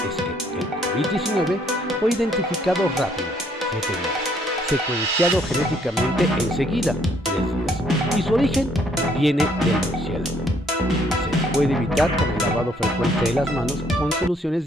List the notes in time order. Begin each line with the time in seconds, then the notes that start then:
Already playing: E2 E3 G3 B3 F#4 B4, riser
0.18 G2 D3 B3 G4 B4, kick
0.40 closed hi-hat
0.61 kick
0.72 low woodblock
0.83 B3 B4, closed hi-hat
1.04 B3 B4, kick
1.15 low woodblock
1.26 closed hi-hat
1.37 low woodblock
1.47 kick
1.69 B3 B4, closed hi-hat
1.90 A2 C3 E3 B3 B4, kick
2.11 kick, closed hi-hat
2.33 B3 B4, kick
2.44 low woodblock
2.54 kick, closed hi-hat
2.76 B3 B4, kick
2.97 kick, closed hi-hat, low woodblock
3.18 B3 B4, kick
3.40 kick, closed hi-hat
3.61 D2 D3 B3 E4 A4 B4, kick
3.72 kick
3.83 B3 B4, kick, closed hi-hat
3.94 kick, closed hi-hat
4.04 B3 B4, kick
4.15 kick, low woodblock
4.26 B3 B4, kick, closed hi-hat
4.37 kick
4.47 B3 B4, kick, reverse cymbal
4.58 kick, low woodblock
4.68 B3 B4, kick, closed hi-hat
4.80 kick, low woodblock
5.33 E1, kick, crash
5.54 E1 E4 B4 E5, closed hi-hat
5.65 low woodblock
5.97 B1 E4 B4 E5, kick, closed hi-hat, low woodblock
6.18 snare
6.40 E1, closed hi-hat
6.51 low woodblock
6.72 E1
6.83 closed hi-hat
7.04 kick
7.26 E4 B4 E5, closed hi-hat
7.37 B1
7.69 kick, closed hi-hat, low woodblock
7.80 E1
7.90 snare
8.01 low woodblock
8.11 closed hi-hat, low woodblock
8.22 E1
8.44 E1
8.54 kick, closed hi-hat
8.76 E1, kick
8.97 E1 E4 B4 E5, closed hi-hat
9.08 low woodblock
9.40 B1 E4 B4 E5, kick, closed hi-hat, low woodblock
9.61 snare
9.83 E1, closed hi-hat
9.94 low woodblock
10.15 E1
10.26 closed hi-hat
10.47 kick
10.69 E4 B4 E5, closed hi-hat
10.80 B1
10.90 snare
11.11 E4 B4 E5, kick, closed hi-hat, low woodblock
11.22 E1
11.33 snare
11.44 low woodblock
11.54 closed hi-hat, low woodblock
11.65 E1
11.87 G1
11.97 kick, closed hi-hat, zap
12.18 E1 B4 B5, kick
12.40 E1 E4 B4 E5, closed hi-hat
12.51 low woodblock
12.83 B1 E4 B4 E5 B5, kick, closed hi-hat, low woodblock
13.04 snare
13.26 E1, closed hi-hat
13.37 low woodblock
13.47 E5 E6
13.58 E1
13.69 closed hi-hat
13.90 D5 D6, kick
14.11 E4 B4 E5, closed hi-hat
14.22 B1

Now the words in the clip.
es que el COVID-19 fue identificado rápido, 7 días, secuenciado genéticamente enseguida, 3 días, y su origen viene del murciélago. Se puede evitar con el lavado frecuente de las manos con soluciones